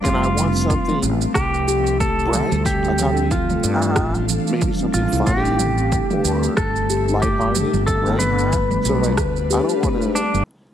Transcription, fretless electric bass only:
X:1
M:4/4
L:1/16
Q:"Swing 16ths" 1/4=92
K:Am
V:1 name="Fretless electric bass" clef=bass
F,,,4 z2 A,,, z C,,6 z D,,- | D,,4- D,, z G,,2 A,,,2 z4 A,,, C,, | A,,,4 z2 D,, z G,,,6 z G,,,- | G,,,4- G,,, z B,,,2 D,,2 z4 z G,,, |]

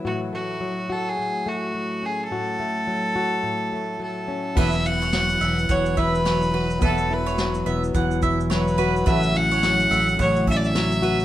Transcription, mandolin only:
X:1
M:4/4
L:1/16
Q:"Swing 16ths" 1/4=107
K:A
V:1 name="Mandolin"
z16 | z16 | B z2 c2 z e z f2 e z c z B z | B z2 c2 z e z f2 e z c z B z |
B z2 c2 z e z f2 e z c z B z |]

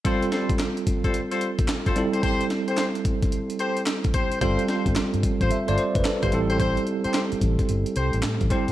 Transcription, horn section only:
X:1
M:4/4
L:1/16
Q:"Swing 16ths" 1/4=110
K:Gmix
V:1 name="Horn section"
[G,FAc] z [G,FAc] z4 [G,FAc] z [G,FAc] z3 [G,FAc] z [GAc] | [GAc] z2 [GAc] z6 [GAc] z3 [GAc] z | [FAc] z [FAc] z4 [FAc] z [FAc] z3 [FAc] z [GAc] | [GAc] z2 [GAc] z6 [GAc] z3 [GAc] z |]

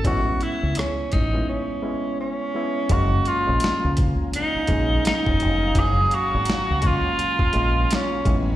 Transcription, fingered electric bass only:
X:1
M:4/4
L:1/16
Q:"Swing 16ths" 1/4=84
K:F#
V:1 name="Fingered electric bass" clef=bass
=A,,,2 z C,, z2 A,,,2 z8 | F,,,2 z A,,, z C,,2 z3 A,,,2 z E,,, E,,,2 | F,,,2 z G,,, z C,,2 z3 A,,,2 z2 =A,,,2 |]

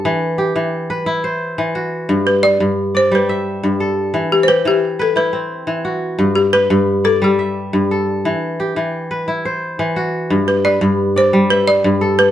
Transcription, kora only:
X:1
M:12/8
L:1/8
Q:3/8=117
K:G
V:1 name="Kora"
A z G3 B2 c3 F2- | F z4 d2 e3 A2- | A z G3 B2 C3 F2- | F z B3 d2 e3 A2- |
A z G3 B2 c3 F2- | F z B3 d2 e3 A2 |]
V:2 name="Kora" clef=bass
E,2 z E,2 z E2 z E,2 z | G,,2 z G,,2 z G,2 z G,,2 z | E,2 z E,2 z E2 z E,2 z | G,,2 z G,,2 z G,2 z G,,2 z |
E,2 z E,2 z E2 z E,2 z | G,,2 z G,,2 z G,2 z G,,2 z |]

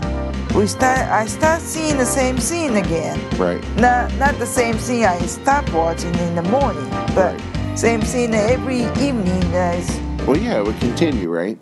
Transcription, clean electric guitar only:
X:1
M:4/4
L:1/8
Q:"Swing" 1/4=128
K:Cmix
V:1 name="Clean electric guitar" clef=bass
[C,G,] [C,G,] [C,A,] [C,A,] [C,G,] [C,G,] [C,A,] [C,A,] | [C,G,] [C,G,] [C,A,] [C,A,] [C,G,] [C,G,] [C,A,] [C,A,] | [C,G,] [C,G,] [C,A,] [C,A,] [C,G,] [C,G,] [C,A,] [C,A,] | [C,G,] [C,G,] [C,A,] [C,A,] [C,G,] [C,G,] [C,A,] [C,A,] |
[G,,D,] [G,,D,] [G,,E,] [G,,E,] [G,,D,] [G,,D,] [G,,E,] [G,,E,] | [F,,C,] [F,,C,] [F,,D,] [F,,D,] [F,,C,] [F,,C,] [F,,D,] [F,,D,] |]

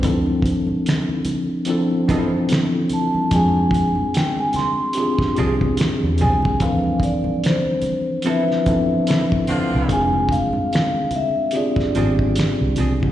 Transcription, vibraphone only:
X:1
M:4/4
L:1/16
Q:"Swing 16ths" 1/4=73
K:Ddor
V:1 name="Vibraphone"
z12 z2 a2 | _a4 g a c'4 z4 a2 | f2 d2 c4 e6 z2 | _a2 f4 e2 d6 z2 |]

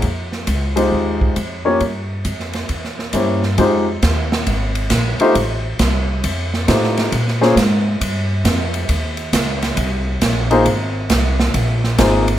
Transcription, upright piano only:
X:1
M:4/4
L:1/8
Q:"Swing" 1/4=136
K:Fm
V:1 name="Upright piano"
z3 [A,EFGc]3 z [B,DFGd] | z6 [B,D=EGc] z | [A,EFGc] z6 [=A,EFGc] | z6 [=A,EFGc]2 |
z [B,DFAc] z6 | z6 z [B,EFAc] | z6 [B,EFAc] z |]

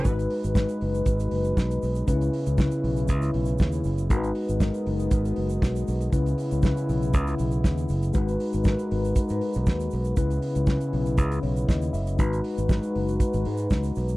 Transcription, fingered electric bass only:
X:1
M:4/4
L:1/16
Q:1/4=119
K:G#m
V:1 name="Fingered electric bass" clef=bass
G,,,2 z G,,,2 z F,,,2 G,,,2 F,,,2 B,,,2 B,,,2 | C,,2 z C,,2 z B,,,2 C,,2 B,,,2 D,,2 F,,,2 | G,,,2 z G,,,2 z F,,,2 G,,,2 F,,,2 B,,,2 B,,,2 | C,,2 z C,,2 z B,,,2 C,,2 B,,,2 D,,2 F,,,2 |
G,,,2 z G,,,2 z G,,,2 z G,, z B,,, D,,2 B,,,2 | C,,2 z C,,2 z B,,,2 C,,2 B,,,2 D,,2 F,,,2 | G,,,2 z G,,,2 z F,,,2 z G,,, G,,2 C,,2 B,,,2 |]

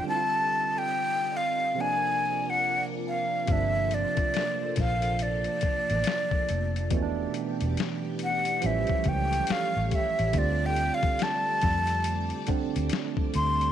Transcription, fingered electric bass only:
X:1
M:4/4
L:1/16
Q:"Swing 16ths" 1/4=70
K:Gdor
V:1 name="Fingered electric bass" clef=bass
z16 | G,,,3 z3 B,,,4 z A,,, z2 F,,,2 | E,,,2 z E,,, z4 A,,, z ^C,,2 z A,,, z A,,, | D,,3 z3 F,,4 z D,, z2 D,,2 |]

